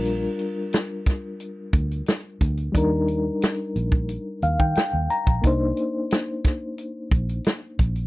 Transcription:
<<
  \new Staff \with { instrumentName = "Reed electric piano" } { \time 4/4 \key c \minor \tempo 4 = 89 << { r1 | r2 r8 f''16 g''16 g''8 bes''8 | r1 | } \\ { <g d' f' bes'>2.~ <g d' f' bes'>8 r8 | <g d' ees' bes'>1 | <bes d' ees' c''>1 | } >> }
  \new Staff \with { instrumentName = "Fingered electric bass" } { \clef bass \time 4/4 \key c \minor bes,,8 r2 d,8 r8 d,8 | ees,4 r8 bes,,8. r16 ees,16 ees16 r16 ees,16 r16 bes,,16 | c,8 r2 bes,,8 r8 bes,,8 | }
  \new DrumStaff \with { instrumentName = "Drums" } \drummode { \time 4/4 hh8 hh8 <hh sn>8 <hh bd sn>8 hh8 <hh bd>16 hh16 <hh sn>8 <hh bd>16 hh16 | <hh bd>8 hh8 <hh sn>8 hh16 bd16 hh8 hh16 bd16 <hh sn>8 hh16 <hh bd>16 | <hh bd>8 hh8 <hh sn>8 <hh bd sn>8 hh8 <hh bd>16 hh16 <hh sn>8 <hh bd>16 hh16 | }
>>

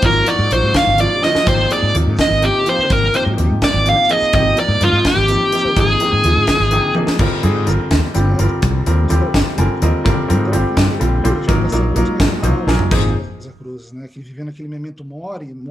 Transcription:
<<
  \new Staff \with { instrumentName = "Lead electric guitar" } { \time 6/8 \key aes \lydian \tempo 4. = 84 bes'8 d''8 c''8 f''8 d''8 ees''8 | c''8 d''8 r8 ees''8 g'8 c''8 | bes'8 c''8 r8 d''8 f''8 ees''8 | ees''8 d''8 f'8 g'4. |
aes'2~ aes'8 r8 | r2. | r2. | r2. |
r2. | r2. | }
  \new Staff \with { instrumentName = "Grand piano" } { \time 6/8 \key aes \lydian <f ges bes ees' f'>8 <f ges bes ees' ges'>8 <ges bes ees' f' ges'>4 <f ges bes ees' f'>8 <f ges bes ees' f'>8 | <c f bes ees' g'>8 <c f bes ees' aes'>8 <c f bes ees' f'>4 <c f bes ees' g'>8 <c f bes ees' g'>8~ | <c f bes ees' g'>8 <c f bes ees' g'>8 <c f bes ees' g'>4 <c f bes ees' g'>8 <c f bes ees' aes'>8 | <c f bes ees' g'>8 <c f bes ees' bes'>8 <c f bes ees' bes'>4 <c f bes ees' g'>8 <c f bes ees' g'>8 |
<c f bes ees' aes'>8 <c f bes ees' g'>8 <c f bes ees' f'>4 <c f bes ees' g'>8 <c f bes ees' aes'>8 | <d g c' f' bes'>8 <d g c' f' aes'>8 <d g c' f' bes'>4 <d g c' f' g'>8 <d g c' f' bes'>8~ | <d g c' f' bes'>8 <d g c' f' bes'>8 <d g c' f' g'>4 <d g c' f' bes' aes''>8 <d g c' f' bes' ees''>8 | <d g c' f' bes'>8 <d g c' f' bes'>8 <d g c' f' g'>4 <d g c' f' g'>8 <d g c' f' c''>8 |
<ges bes ees' f' bes'>8 <ges bes ees' f' bes'>8 <ges bes ees' f' bes'>4 <ges bes ees' f' c'' ees''>8 <ges bes ees' f' bes' aes''>8 | <f bes ees' aes' c''>8 r2 r8 | }
  \new Staff \with { instrumentName = "Fretless electric bass" } { \clef bass \time 6/8 \key aes \lydian aes,,8 r16 aes,16 bes,,16 aes,16 r16 aes,,8 r8. | aes,,8 r16 aes,16 ees,16 aes,16 r16 aes,,8 r8. | aes,,8 r16 aes,16 ees,16 aes,16 r16 aes,,8 r8. | aes,,8 r16 aes,16 g,16 aes,16 r16 aes,,8 r8. |
aes,,8 r16 aes,16 ees,16 aes,16 r16 aes,,8 r8. | aes,,16 r16 aes,8 aes,,16 r16 ees,16 r16 g,,8 g,,16 r16 | c,8 ees,8 ees,16 r16 aes,,16 r16 g,,16 r16 ees,16 r16 | aes,,16 r16 aes,8 aes,,16 r16 g,16 r16 bes,,8 bes,,16 r16 |
aes,,8 bes,,8 bes,,16 r16 aes,,16 r16 c,16 r16 bes,,16 r16 | aes,,8 r2 r8 | }
  \new DrumStaff \with { instrumentName = "Drums" } \drummode { \time 6/8 <hh bd>8 hh8 hh8 <hh bd sn>8 hh8 sn16 sn16 | <cymc hh bd>8 hh8 hh8 <hh bd sn>8 hh8 hh8 | <hh bd>8 hh8 hh8 <hh bd sn>8 hh8 hh8 | <hh bd>8 hh8 hh8 <hh bd sn>8 hh8 hh8 |
<hh bd>8 hh8 hh8 <hh bd sn>8 hh8 tommh16 sn16 | <cymc bd>8 hh8 hh8 <hh bd sn>8 hh8 hh8 | <hh bd>8 hh8 hh8 <hh bd sn>8 hh8 hh8 | <hh bd>8 hh8 hh8 <hh bd sn>8 hh8 hh8 |
<hh bd>8 hh8 hh8 <hh bd sn>8 hh8 sn16 tomfh16 | <cymc bd>4. r4. | }
>>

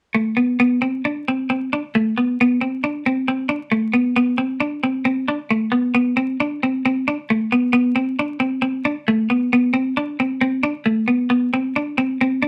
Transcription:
\new Staff \with { instrumentName = "Clean electric guitar" } { \time 4/4 \key a \dorian \tempo 4 = 134 r16 a8 b8 b8 c'8 d'8 c'8 c'8 d'16 | r16 a8 b8 b8 c'8 d'8 c'8 c'8 d'16 | r16 a8 b8 b8 c'8 d'8 c'8 c'8 d'16 | r16 a8 b8 b8 c'8 d'8 c'8 c'8 d'16 |
r16 a8 b8 b8 c'8 d'8 c'8 c'8 d'16 | r16 a8 b8 b8 c'8 d'8 c'8 c'8 d'16 | r16 a8 b8 b8 c'8 d'8 c'8 c'8 d'16 | }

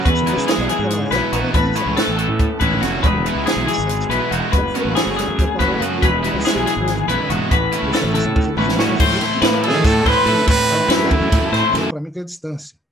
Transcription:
<<
  \new Staff \with { instrumentName = "Clean electric guitar" } { \time 7/8 \key a \lydian \tempo 4 = 141 b'4 gis'8 gis'4 b'8 fis'8 | b'4 a'8 a'4 b'8 fis'8 | b'4 gis'8 gis'4 b'8 fis'8 | b'4 gis'8 gis'4 b'8 fis'8 |
b'4 gis'8 gis'4 b'8 fis'8 | b'4 a'8 a'4 b'8 fis'8 | c''4 b'8 a'4 c''8 a'8 | c'4 b'8 a'4 c''8 a'8 | }
  \new Staff \with { instrumentName = "Trumpet" } { \time 7/8 \key a \lydian r2. r8 | r2. r8 | r2. r8 | r2. r8 |
r2. r8 | r2. r8 | r4. gis'8 a'8 b'4 | b'4 e'2 r8 | }
  \new Staff \with { instrumentName = "Overdriven electric guitar" } { \time 7/8 \key a \lydian r8 <e gis b e'>8 <e gis b e'>8 r4 <e gis b e'>8 <e gis b e'>8 | r8 <e a cis' e'>8 <e a cis' e'>8 r4 <e a cis' e'>8 <e a cis' e'>8 | r8 <e gis b e'>8 <e gis b e'>8 r4 <e gis b e'>8 <e gis b e'>8 | r8 <fis a cis' fis'>8 <fis a cis' fis'>8 r4 <fis a cis' fis'>8 <fis a cis' fis'>8 |
r8 <e gis b e'>8 <e gis b e'>8 r4 <e gis b e'>8 <e gis b e'>8 | r8 <e a cis' e'>8 <e a cis' e'>8 r4 <e a cis' e'>8 <e a cis' e'>8 | <a, e a c' e'>8 <a c' e'>8 <a, e a c' e'>8 <a c' e'>8 <e a c' e'>8 <a, e a c' e'>8 <e a c' e'>8 | <a, e a c' e'>8 <a c' e'>8 <a, e a c' e'>8 <a c' e'>8 <e a c' e'>8 <a, e a c' e'>8 <e a c' e'>8 | }
  \new Staff \with { instrumentName = "Clean electric guitar" } { \clef bass \time 7/8 \key a \lydian << { b8 dis'8 gis2 dis'8 | r8 b16 cis'16 b2~ b8 | <e gis dis' gis'>8 dis'8 gis2 dis'8 | r8 b8 a2 b8 |
<e gis dis' gis'>8 dis'8 gis2~ gis8 | <e b cis' fis'>8 b16 cis'16 b2 cis'8 | r2. r8 | r2. r8 | } \\ { e,4. e4 b,4 | a,4. e8 a,8 gis,8 fis,8 | e,4. e4 b,4 | fis,4. fis4 cis4 |
e,4. e8 e,8 fis,8 gis,8 | a,4. e4 e,4 | r2. r8 | r2. r8 | } >> }
  \new Staff \with { instrumentName = "Fingered electric bass" } { \clef bass \time 7/8 \key a \lydian e,8. cis16 r16 b,,16 r16 gis,8. b,,16 r16 ais,,16 r16 | a,,8 r16 cis,16 r16 a,,8 a,8 r16 a,,8 f,,8 | e,,8. cis,16 r16 b,,16 r16 gis,,8. b,,16 r16 e,,16 r16 | fis,,8 r16 a,,16 r16 fis,,8 fis,8 r16 fis,,8 fis,8 |
e,,8. cis,16 r16 b,,16 r16 gis,,8. b,,16 r16 e,,16 r16 | a,,8 r16 cis,16 r16 a,,8 a,8 r16 a,,8 a,8 | a,8 r8 a,8. dis16 a,8 a,16 r16 a,16 r16 | a,4 fis,8. fis,16 a,16 fis,16 a,16 r16 fis,8 | }
  \new DrumStaff \with { instrumentName = "Drums" } \drummode { \time 7/8 <hh bd>8 hh8 <hh sn>8 hh8 hh8 <hh sn>8 hh8 | <hh bd>8 hh8 <hh sn>8 hh8 <hh bd>8 <hh bd>8 <hh sn>8 | <hh bd>8 hh8 <hh sn>8 hh8 hh8 hh8 hh8 | <hh bd>8 hh8 <hh sn>8 <hh sn>8 <hh bd>8 <hh bd>8 hh8 |
<hh bd>8 hh8 <hh sn>8 <hh sn>8 <hh sn>8 hh8 hh8 | <hh bd>8 hh8 <hh sn>8 hh8 <bd tommh>8 toml16 sn16 sn16 tomfh16 | <cymc bd>8 <cymr sn>8 <cymr sn>8 cymr8 <bd cymr sn>8 <bd cymr sn>8 cymr8 | <bd cymr>8 cymr8 <cymr sn>8 <bd cymr>8 <bd cymr sn>8 <cymr sn>8 <cymr sn>8 | }
>>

